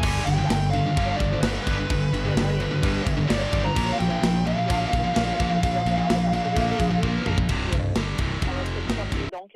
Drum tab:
CC |x-x-x-x-x-x-x-x-|x-x-x-x-x-x-x-x-|x-x-x-x-x-x-x-x-|x-x-x-x-x-x-----|
RD |----------------|----------------|----------------|----------------|
SD |----o-------o---|----o-------o---|----o-------o---|----o-----------|
T2 |----------------|----------------|----------------|--------------o-|
BD |o-------o-o---o-|o-------o-o---o-|o-------o-o---o-|o-------o-o-o--o|

CC |----------------|
RD |x-x-x-x-x-x-x-x-|
SD |----o-------o-o-|
T2 |----------------|
BD |o-o---o-o-----o-|